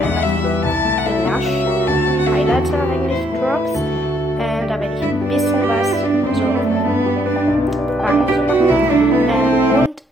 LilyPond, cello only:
\new Staff \with { instrumentName = "Cello" } { \time 6/8 \key g \major \tempo 4. = 98 e'4. e'4. | fis'2.~ | fis'4. e'4. | fis'4. fis'8 g'8 a'8 |
e'8 d'4 g'8. e'16 d'8 | c'8. b16 a8 b4 d'8 | r4. d'8 g'8 fis'8 | e'8 d'8 b8 c'4. | }